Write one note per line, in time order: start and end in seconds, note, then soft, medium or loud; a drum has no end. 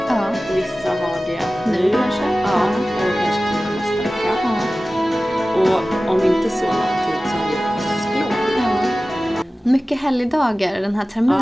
0.00 0.30 C#2 medium
0.00 0.56 C#3 medium
0.00 0.30 C#5 medium
0.06 0.26 E4 medium
0.06 0.26 A4 medium
0.06 0.27 C#5 medium
0.06 0.27 D#5 medium
0.06 closed hi-hat soft
0.32 0.83 C#2 medium
0.32 0.71 E4 medium
0.32 0.71 A4 medium
0.32 0.72 C#5 medium
0.32 0.72 E5 medium
0.32 0.61 E5 medium
0.32 kick loud
0.32 snare loud
0.32 closed hi-hat medium
0.47 closed hi-hat medium
0.59 1.67 D#5 medium
0.59 closed hi-hat medium
0.73 floor tom medium
0.85 1.11 B1 medium
0.85 1.25 D#4 medium
0.85 1.25 F#4 medium
0.85 1.26 B4 medium
0.85 1.26 D#5 medium
0.85 kick medium
0.85 closed hi-hat medium
1.13 1.38 C#2 medium
1.13 closed hi-hat medium
1.39 1.65 B1 medium
1.39 1.78 D#4 medium
1.39 1.79 F#4 medium
1.39 1.79 B4 medium
1.39 1.79 F#5 medium
1.39 kick medium
1.39 snare medium
1.39 closed hi-hat medium
1.52 floor tom medium
1.66 1.91 F#1 medium
1.66 closed hi-hat medium
1.79 floor tom soft
1.92 2.30 G#1 loud
1.92 2.69 G#2 medium
1.92 2.69 D#3 medium
1.92 4.04 D#3 medium
1.92 2.31 G#3 loud
1.92 2.32 B3 medium
1.92 4.04 B3 medium
1.92 2.18 D#4 medium
1.92 2.32 D#4 medium
1.92 4.03 G#4 medium
1.92 2.32 G#4 medium
1.92 2.32 B4 loud
1.92 kick loud
1.92 crash loud
2.19 2.72 F#4 medium
2.19 closed hi-hat medium
2.33 2.57 G#1 medium
2.46 2.85 G#3 medium
2.46 2.85 B3 medium
2.46 2.85 D#4 medium
2.46 2.85 G#4 medium
2.46 2.86 B4 medium
2.46 kick loud
2.46 snare loud
2.46 closed hi-hat medium
2.59 closed hi-hat medium
2.72 2.97 F#1 medium
2.72 2.98 F#4 medium
2.72 closed hi-hat medium
2.86 snare soft
2.86 closed hi-hat soft
2.86 floor tom medium
2.97 3.49 G#1 loud
2.97 3.18 G#3 medium
2.97 3.18 B3 medium
2.97 3.18 D#4 medium
2.97 3.18 G#4 medium
2.97 3.80 G#4 loud
2.97 3.19 C#5 medium
2.97 kick loud
2.97 closed hi-hat loud
3.24 3.44 G#3 medium
3.24 3.45 B3 medium
3.24 3.45 D#4 medium
3.24 3.45 G#4 medium
3.24 3.45 B4 medium
3.24 closed hi-hat medium
3.24 floor tom medium
3.51 3.77 G#1 medium
3.51 3.90 G#3 medium
3.51 3.91 B3 medium
3.51 3.91 D#4 medium
3.51 3.91 G#4 medium
3.51 3.91 B4 medium
3.51 kick loud
3.51 snare loud
3.51 closed hi-hat loud
3.65 floor tom medium
3.78 4.03 G#1 loud
3.78 4.05 G#4 loud
3.78 closed hi-hat medium
3.92 floor tom medium
4.04 4.43 A1 loud
4.04 4.81 A2 medium
4.04 8.27 B2 medium
4.04 4.81 E3 medium
4.04 4.44 A3 loud
4.04 5.90 A3 medium
4.04 4.44 B3 medium
4.04 4.44 E4 medium
4.04 5.90 E4 medium
4.04 4.44 A4 medium
4.04 4.31 A4 loud
4.04 4.44 B4 loud
4.04 kick loud
4.04 closed hi-hat medium
4.32 4.86 F#4 loud
4.32 closed hi-hat medium
4.45 4.70 A1 loud
4.58 4.97 A3 medium
4.58 4.97 B3 medium
4.58 4.98 E4 medium
4.58 4.98 A4 medium
4.58 4.98 B4 medium
4.58 kick loud
4.58 snare loud
4.58 closed hi-hat medium
4.72 closed hi-hat medium
4.85 5.10 B1 medium
4.85 5.89 E4 medium
4.85 closed hi-hat medium
4.99 floor tom medium
5.11 5.61 A1 loud
5.11 5.30 A3 medium
5.11 5.31 B3 medium
5.11 5.31 E4 medium
5.11 5.31 A4 medium
5.11 5.31 B4 medium
5.11 kick loud
5.11 closed hi-hat medium
5.38 5.57 A3 medium
5.38 5.57 B3 medium
5.38 5.58 E4 medium
5.38 5.58 A4 medium
5.38 5.58 B4 medium
5.38 closed hi-hat medium
5.65 5.89 F#1 medium
5.65 5.91 A3 medium
5.65 5.90 B3 medium
5.65 5.90 E4 medium
5.65 5.92 A4 medium
5.65 5.92 B4 medium
5.65 kick loud
5.65 snare loud
5.65 closed hi-hat loud
5.77 floor tom medium
5.91 6.54 E1 loud
5.91 6.67 B2 medium
5.91 6.55 G#3 loud
5.91 6.55 B3 medium
5.91 9.42 B3 medium
5.91 6.55 E4 medium
5.91 8.28 E4 medium
5.91 6.55 G#4 medium
5.91 6.56 B4 loud
5.91 kick loud
5.91 closed hi-hat medium
6.04 floor tom medium
6.19 6.44 E4 loud
6.19 closed hi-hat medium
6.45 7.22 F#4 loud
6.45 closed hi-hat medium
6.58 6.83 E1 loud
6.70 7.09 G#3 medium
6.70 7.10 B3 medium
6.70 7.10 E4 medium
6.70 7.10 G#4 medium
6.70 7.11 B4 medium
6.70 kick loud
6.70 snare loud
6.70 closed hi-hat medium
6.85 closed hi-hat medium
6.97 7.22 E1 loud
6.97 closed hi-hat medium
7.12 snare soft
7.12 closed hi-hat soft
7.12 floor tom medium
7.24 7.74 E1 loud
7.24 7.43 G#3 medium
7.24 7.44 B3 medium
7.24 7.44 E4 medium
7.24 7.77 G#4 loud
7.24 7.44 G#4 medium
7.24 7.44 B4 medium
7.24 kick loud
7.24 closed hi-hat medium
7.51 7.70 G#3 medium
7.51 7.70 B3 medium
7.51 7.70 E4 medium
7.51 7.71 G#4 medium
7.51 7.71 B4 medium
7.51 closed hi-hat medium
7.51 floor tom medium
7.76 8.02 G#1 loud
7.76 8.15 G#3 medium
7.76 8.16 B3 medium
7.76 8.16 E4 medium
7.76 8.16 G#4 medium
7.76 8.03 G#4 loud
7.76 8.16 B4 medium
7.76 kick loud
7.76 snare loud
7.76 closed hi-hat loud
7.91 floor tom medium
8.04 8.29 E1 loud
8.04 8.29 G#4 loud
8.04 closed hi-hat medium
8.18 floor tom medium
8.30 8.68 F#1 loud
8.30 9.42 A2 medium
8.30 9.06 C#3 medium
8.30 8.69 A3 medium
8.30 8.69 C#4 loud
8.30 9.42 F#4 medium
8.30 8.69 F#4 loud
8.30 8.70 G#4 medium
8.30 8.70 A4 loud
8.30 8.56 A4 loud
8.30 kick loud
8.30 closed hi-hat loud
8.57 9.11 F#4 loud
8.57 closed hi-hat medium
8.71 8.95 F#1 loud
8.82 9.22 A3 medium
8.82 9.22 C#4 medium
8.82 9.22 F#4 medium
8.82 9.22 G#4 medium
8.82 9.22 B4 medium
8.82 kick loud
8.82 snare loud
8.82 closed hi-hat medium
9.09 9.35 F#1 medium
9.09 9.42 E4 medium
9.09 closed hi-hat medium
9.23 snare soft
9.23 closed hi-hat soft
9.23 floor tom medium
9.35 9.42 F#1 loud
9.35 9.42 A3 medium
9.35 9.42 C#4 medium
9.35 9.42 F#4 medium
9.35 9.42 G#4 medium
9.35 9.42 A4 medium
9.35 kick loud
9.35 closed hi-hat loud